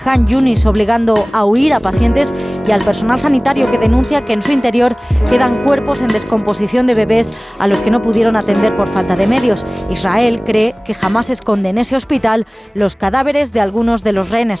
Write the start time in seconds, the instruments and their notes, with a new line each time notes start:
Already playing: tuba G#1, upright piano G#3 D#4 F#4 B4
0.15 kick, closed hi-hat
0.33 tuba D#2, closed hi-hat
0.57 kick
0.75 closed hi-hat
1.16 cross-stick, closed hi-hat
1.56 tuba F1, closed hi-hat
1.84 closed hi-hat
1.93 upright piano F#3 C#4, kick
1.97 tuba F#1, upright piano F4, closed hi-hat
2.03 upright piano A#4
2.40 closed hi-hat
2.65 cross-stick, closed hi-hat
2.80 cross-stick, closed hi-hat
3.20 closed hi-hat
3.47 closed hi-hat
3.56 upright piano G#3 F4
3.62 tuba G#1, upright piano A#4, closed hi-hat
3.67 upright piano B4
3.86 kick
4.04 closed hi-hat
4.30 closed hi-hat
4.45 cross-stick, closed hi-hat
4.85 closed hi-hat
5.11 tuba G1, kick, closed hi-hat
5.21 upright piano G#3 D#4
5.26 tuba G#1, upright piano F#4, closed hi-hat
5.31 upright piano B4
5.68 closed hi-hat
5.93 cross-stick, closed hi-hat
6.09 cross-stick, closed hi-hat
6.49 closed hi-hat
6.75 closed hi-hat
6.91 tuba D#2, closed hi-hat
7.32 closed hi-hat
7.70 upright piano G#3 D#4 F#4, closed hi-hat
7.74 upright piano B4, cross-stick
8.13 tuba F1, closed hi-hat
8.41 closed hi-hat
8.49 upright piano F#3 C#4
8.55 tuba F#1, upright piano F4, closed hi-hat
8.59 upright piano A#4
8.96 closed hi-hat
9.21 cross-stick, closed hi-hat
9.37 cross-stick, closed hi-hat
9.77 closed hi-hat
10.03 closed hi-hat
10.19 tuba G#1, closed hi-hat
10.60 closed hi-hat
11.02 cross-stick, closed hi-hat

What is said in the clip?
Han Yunis, obligando a huir a pacientes y al personal sanitario que denuncia que en su interior quedan cuerpos en descomposición de bebés a los que no pudieron atender por falta de medios. Israel cree que jamás esconde en ese hospital los cadáveres de algunos de los rehenes